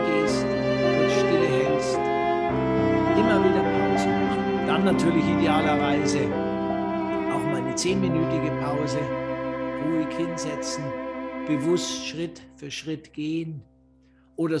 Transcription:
Already playing: grand piano C2 C3 G#4 C5 F5, viola G#3, cello G#4, violin C5
0.00 grand piano F4
0.27 grand piano C2, cello G4, violin D5
0.56 grand piano C3
0.83 grand piano F4
1.12 grand piano G#4
1.39 grand piano C5, violin C5
1.66 grand piano F5
1.94 cello F4, grand piano G#4, violin G#4
2.22 grand piano F4
2.49 grand piano C2, viola G3, cello E4, violin A4
2.78 grand piano G2
3.07 grand piano F4, violin G4
3.36 grand piano G4
3.65 cello D4, grand piano B4
3.95 grand piano F5
4.25 cello C4, grand piano G4
4.57 grand piano F4
4.89 grand piano C2, cello D4, violin F4
5.23 grand piano G2
5.58 grand piano F4, violin A4
5.95 grand piano G4
6.31 cello E4, violin G4, grand piano B4
6.70 grand piano F5
7.12 grand piano G4
7.51 grand piano F4
7.88 grand piano C2, cello C4, viola E4, violin C5
7.95 grand piano C3
8.02 grand piano C4
8.09 grand piano E4
8.16 grand piano G4
8.23 grand piano E5

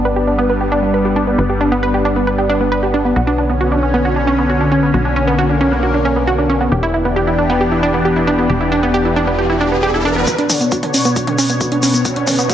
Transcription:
Already playing: analog synth bass G1, analog synth pad G3 B3 D4
0.05 synth pluck B4
0.16 synth pluck G4
0.27 synth pluck D4
0.38 synth pluck B3
0.50 synth pluck B4
0.61 synth pluck G4
0.72 synth pluck D4
0.83 synth pluck B3
0.94 synth pluck B4
1.05 synth pluck G4
1.16 synth pluck D4
1.27 synth pluck B3
1.38 analog synth bass G1, synth pluck B4
1.50 synth pluck G4
1.61 synth pluck D4
1.72 synth pluck B3
1.83 synth pluck B4
1.94 synth pluck G4
2.05 synth pluck D4
2.16 synth pluck B3
2.27 synth pluck B4
2.38 synth pluck G4
2.50 synth pluck D4
2.61 synth pluck B3
2.72 synth pluck B4
2.83 synth pluck G4
2.94 synth pluck D4
3.05 synth pluck B3
3.16 analog synth bass B1, analog synth pad D3 C#4, synth pluck F#4
3.27 synth pluck D4
3.38 synth pluck D4
3.50 synth pluck B3
3.61 synth pluck F#4
3.72 synth pluck D4
3.83 synth pluck C#4
3.94 synth pluck B3
4.05 synth pluck F#4
4.16 synth pluck D4
4.27 synth pluck C#4
4.38 synth pluck B3
4.50 synth pluck F#4
4.61 synth pluck D4
4.72 synth pluck C#4
4.83 synth pluck B3
4.94 analog synth bass B1, analog synth pad A#3, synth pluck F#4
5.05 synth pluck D4
5.16 synth pluck C#4
5.27 synth pluck B3
5.39 synth pluck F#4
5.50 synth pluck D4
5.61 synth pluck C#4
5.72 synth pluck B3
5.83 synth pluck F#4
5.94 synth pluck D4
6.05 synth pluck C#4
6.16 synth pluck B3
6.27 synth pluck F#4
6.38 synth pluck D4
6.50 synth pluck C#4
6.61 synth pluck B3
6.72 analog synth bass E1, analog synth pad E3 B3 D4 G4, synth pluck G4, riser
6.83 synth pluck E4
6.94 synth pluck E4
7.05 synth pluck B3
7.16 synth pluck G4
7.27 synth pluck E4
7.38 synth pluck D4
7.50 synth pluck B3
7.61 synth pluck G4
7.72 synth pluck E4
7.83 synth pluck D4
7.94 synth pluck B3
8.05 synth pluck G4
8.16 synth pluck E4
8.27 synth pluck D4
8.38 synth pluck B3
8.50 analog synth bass E1, synth pluck G4
8.61 synth pluck E4
8.72 synth pluck D4
8.83 synth pluck B3
8.94 synth pluck G4
9.05 synth pluck E4
9.16 synth pluck D4
9.27 synth pluck B3
9.39 synth pluck G4
9.50 synth pluck E4
9.61 synth pluck D4
9.72 synth pluck B3
9.83 synth pluck G4
9.94 synth pluck E4
10.05 synth pluck D4
10.16 synth pluck B3
10.27 analog synth pad B2 B3 D4 C#5, synth pluck F#4, kick, closed hi-hat, riser, shaker
10.38 synth pluck D4, closed hi-hat
10.50 synth pluck D4, open hi-hat, mid tom, shaker
10.61 synth pluck B3, closed hi-hat, shaker
10.71 synth pluck F#4, kick, closed hi-hat, shaker
10.83 synth pluck D4, closed hi-hat, mid tom
10.94 synth pluck C#4, open hi-hat, shaker
11.05 synth pluck B3, closed hi-hat, shaker
11.16 synth pluck F#4, kick, closed hi-hat, shaker
11.27 synth pluck D4, closed hi-hat, mid tom
11.38 synth pluck C#4, open hi-hat, shaker
11.49 synth pluck B3, closed hi-hat, shaker
11.61 synth pluck F#4, kick, closed hi-hat, shaker
11.72 synth pluck D4, closed hi-hat
11.83 synth pluck C#4, open hi-hat, shaker
11.94 synth pluck B3, closed hi-hat, shaker
12.05 synth pluck F#4, kick, closed hi-hat, shaker
12.16 synth pluck D4, closed hi-hat
12.27 synth pluck C#4, open hi-hat, mid tom, shaker
12.38 synth pluck B3, closed hi-hat, shaker
12.50 synth pluck F#4, kick, closed hi-hat, shaker

